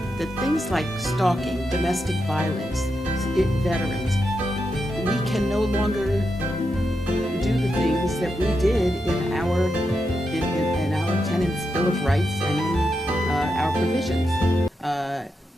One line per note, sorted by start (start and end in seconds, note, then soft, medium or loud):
0.00 0.45 G1 medium
0.00 0.67 G2 medium
0.00 0.57 B4 medium
0.36 0.54 D3 medium
0.36 0.54 G3 medium
0.36 0.46 B3 medium
0.36 0.55 B3 medium
0.36 0.47 G4 medium
0.36 0.53 G4 medium
0.36 0.47 D5 medium
0.36 0.47 G5 loud
0.55 0.71 B3 soft
0.55 0.70 G4 medium
0.55 0.71 E5 medium
0.70 0.99 A1 medium
0.70 1.02 A2 medium
0.70 1.06 D5 medium
1.04 1.32 B1 medium
1.04 1.36 B2 medium
1.04 1.14 B3 medium
1.04 1.14 G4 medium
1.04 1.24 B4 medium
1.04 1.14 D5 medium
1.04 1.14 G5 medium
1.22 1.37 D5 medium
1.37 1.80 C2 medium
1.37 2.02 C3 medium
1.37 1.54 E5 medium
1.57 1.73 E5 medium
1.71 2.03 E3 medium
1.71 2.04 G3 medium
1.71 1.81 C4 medium
1.71 2.04 C4 medium
1.71 1.81 E4 medium
1.71 2.04 E4 medium
1.71 1.81 C5 loud
1.71 2.05 G5 medium
1.71 1.81 G5 medium
2.04 2.47 G2 medium
2.04 2.69 G2 medium
2.04 2.22 G5 medium
2.23 2.40 E5 medium
2.38 2.70 E3 medium
2.38 2.70 G3 medium
2.38 2.48 C4 medium
2.38 2.71 C4 medium
2.38 2.48 E4 medium
2.38 2.71 E4 medium
2.38 2.48 C5 medium
2.38 2.56 D5 medium
2.38 2.48 G5 medium
2.58 2.71 E5 medium
2.71 2.92 C2 medium
2.71 3.36 C3 medium
2.71 2.89 C5 medium
2.90 3.74 C5 medium
3.04 3.33 C2 medium
3.04 3.22 E3 medium
3.04 3.23 G3 medium
3.04 3.15 C4 medium
3.04 3.23 C4 medium
3.04 3.15 E4 medium
3.04 3.22 E4 medium
3.04 3.15 C5 loud
3.04 3.15 G5 loud
3.23 3.39 C4 soft
3.23 3.38 E4 medium
3.38 3.67 B1 medium
3.38 4.03 G2 medium
3.72 4.00 A1 medium
3.72 4.04 E3 medium
3.72 4.05 G3 medium
3.72 3.82 C4 medium
3.72 4.05 C4 medium
3.72 3.82 E4 medium
3.72 4.05 E4 medium
3.72 3.82 C5 medium
3.72 4.05 G5 medium
3.72 3.82 G5 medium
4.05 4.26 G1 medium
4.05 4.70 G2 medium
4.05 4.22 G5 medium
4.23 4.38 A5 medium
4.39 4.67 G1 medium
4.39 4.56 D3 medium
4.39 4.57 G3 medium
4.39 4.49 B3 medium
4.39 4.57 B3 medium
4.39 4.49 G4 medium
4.39 4.55 G4 medium
4.39 4.49 D5 medium
4.39 4.59 G5 medium
4.39 4.49 G5 medium
4.56 4.73 B3 soft
4.56 4.72 G4 medium
4.56 4.72 A5 loud
4.72 5.01 A1 medium
4.72 5.04 D3 medium
4.72 4.90 G5 loud
4.91 5.05 E5 medium
5.05 5.34 B1 medium
5.05 5.23 D3 medium
5.05 5.23 G3 medium
5.05 5.16 B3 medium
5.05 5.23 B3 medium
5.05 5.16 G4 medium
5.05 5.23 G4 medium
5.05 5.16 D5 loud
5.05 5.23 D5 medium
5.05 5.16 G5 loud
5.24 5.40 B3 soft
5.24 5.39 G4 medium
5.24 5.87 C5 medium
5.39 5.81 C2 medium
5.39 6.04 C3 medium
5.73 6.05 E3 medium
5.73 6.05 G3 medium
5.73 5.83 C4 medium
5.73 6.05 C4 medium
5.73 5.83 E4 medium
5.73 6.06 E4 medium
5.73 5.83 C5 medium
5.73 5.83 G5 medium
5.92 6.06 D5 medium
6.06 6.48 G1 medium
6.06 6.70 G2 medium
6.06 6.55 E5 medium
6.40 6.57 E3 medium
6.40 6.57 G3 medium
6.40 6.50 C4 medium
6.40 6.58 C4 medium
6.40 6.50 E4 medium
6.40 6.57 E4 medium
6.40 6.50 C5 medium
6.40 6.50 G5 medium
6.58 6.74 C4 medium
6.58 6.73 E4 medium
6.73 7.15 F1 medium
6.73 7.37 F2 medium
6.73 7.25 C5 medium
7.06 7.24 F3 medium
7.06 7.24 A3 medium
7.06 7.16 C4 medium
7.06 7.25 C4 medium
7.06 7.16 F4 medium
7.06 7.24 F4 loud
7.06 7.17 C5 medium
7.06 7.17 A5 loud
7.24 7.41 C4 soft
7.24 7.40 F4 medium
7.24 7.42 E5 medium
7.40 7.69 B1 medium
7.40 8.05 C3 loud
7.40 7.60 F5 medium
7.58 7.71 G5 medium
7.70 8.02 C2 medium
7.70 7.83 C4 medium
7.70 7.83 F4 medium
7.70 7.83 C5 medium
7.70 7.74 G#5 medium
7.70 7.90 A5 medium
7.70 7.83 A5 loud
7.75 7.91 F3 medium
7.75 7.92 A3 loud
7.75 7.92 C4 loud
7.75 7.91 F4 medium
7.90 8.08 C4 soft
7.90 8.07 F4 medium
7.90 8.05 A5 medium
8.07 8.28 D2 medium
8.07 8.40 D3 medium
8.07 8.24 G5 medium
8.25 8.39 F5 medium
8.40 8.69 C2 medium
8.40 8.73 D3 medium
8.40 8.50 A3 medium
8.40 8.73 A3 medium
8.40 8.73 D4 medium
8.40 8.50 F4 medium
8.40 8.74 F4 medium
8.40 8.51 D5 loud
8.40 8.58 E5 medium
8.40 8.51 A5 loud
8.59 8.75 D5 medium
8.74 9.02 D2 medium
8.74 9.38 A2 medium
8.74 9.25 F5 loud
9.07 9.36 E2 medium
9.07 9.40 D3 medium
9.07 9.17 A3 medium
9.07 9.40 A3 medium
9.07 9.40 D4 loud
9.07 9.17 F4 medium
9.07 9.40 F4 loud
9.07 9.18 D5 loud
9.07 9.18 A5 medium
9.40 9.61 F2 medium
9.40 10.05 F2 medium
9.40 9.90 C5 loud
9.74 10.03 D2 medium
9.74 10.06 F3 medium
9.74 10.06 A3 medium
9.74 9.84 C4 medium
9.74 10.06 C4 medium
9.74 9.84 F4 loud
9.74 10.07 F4 medium
9.74 9.84 C5 loud
9.74 9.84 A5 loud
9.88 9.93 D5 medium
9.88 10.07 E5 loud
10.08 10.36 E2 medium
10.08 10.72 C3 medium
10.08 10.28 F5 loud
10.26 10.43 G5 loud
10.41 10.69 F2 medium
10.41 10.73 F3 loud
10.41 10.73 A3 loud
10.41 10.51 C4 medium
10.41 10.73 C4 medium
10.41 10.51 F4 medium
10.41 10.74 F4 loud
10.41 10.51 C5 loud
10.41 10.58 A5 medium
10.41 10.51 A5 loud
10.58 10.75 A5 loud
10.74 11.38 G2 medium
10.74 11.17 G2 medium
10.74 10.91 G5 medium
10.92 11.09 G5 medium
11.06 11.24 D3 medium
11.06 11.25 G3 medium
11.06 11.17 B3 medium
11.06 11.25 B3 medium
11.06 11.17 G4 medium
11.06 11.24 G4 loud
11.06 11.18 D5 medium
11.06 11.25 E5 medium
11.06 11.18 G5 loud
11.26 11.41 B3 soft
11.26 11.41 G4 medium
11.26 11.40 D5 medium
11.41 11.83 D2 medium
11.41 11.72 D3 medium
11.41 11.89 G5 loud
11.74 11.91 D3 loud
11.74 11.92 G3 medium
11.74 11.84 B3 medium
11.74 11.92 B3 medium
11.74 11.84 G4 medium
11.74 11.90 G4 medium
11.74 11.84 D5 medium
11.74 11.84 G5 loud
11.91 12.08 B3 medium
11.91 12.07 G4 medium
11.91 12.07 G5 medium
12.07 12.50 G2 loud
12.07 12.71 G2 medium
12.07 12.60 G5 loud
12.40 12.73 D3 medium
12.40 12.73 G3 medium
12.40 12.50 B3 medium
12.40 12.73 B3 medium
12.40 12.51 G4 medium
12.40 12.74 G4 medium
12.40 12.51 D5 loud
12.40 12.51 G5 loud
12.59 12.74 B5 loud
12.74 13.03 D2 medium
12.74 13.07 D3 medium
12.74 12.94 A5 loud
12.93 13.10 G5 loud
13.07 13.36 E2 medium
13.07 13.25 D3 medium
13.07 13.25 G3 loud
13.07 13.17 B3 medium
13.07 13.26 B3 medium
13.07 13.17 G4 loud
13.07 13.25 G4 loud
13.07 13.18 D5 medium
13.07 13.18 G5 medium
13.07 13.44 B5 loud
13.26 13.41 B3 medium
13.26 13.41 G4 medium
13.40 13.83 F2 medium
13.40 14.05 F2 medium
13.40 13.77 A5 loud
13.74 13.91 F3 medium
13.74 13.92 A3 medium
13.74 13.84 C4 medium
13.74 13.92 C4 medium
13.74 13.84 F4 medium
13.74 13.91 F4 medium
13.74 13.84 C5 medium
13.74 14.09 G5 loud
13.74 13.85 A5 loud
13.92 14.08 C4 soft
13.92 14.07 F4 medium
14.07 14.36 E2 medium
14.07 14.68 C3 medium
14.07 14.25 F5 medium
14.26 14.57 A5 loud
14.40 14.68 F2 medium
14.40 14.68 F3 loud
14.40 14.68 A3 medium
14.40 14.68 C4 medium
14.40 14.51 C4 medium
14.40 14.51 F4 medium
14.40 14.68 F4 loud
14.40 14.51 C5 loud
14.40 14.51 A5 medium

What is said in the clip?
that things like stalking, domestic violence, it- veterans, we can no longer do the things that we did in our, in, in, in our tenants' Bill of Rights and in uh, our provisions. Uh,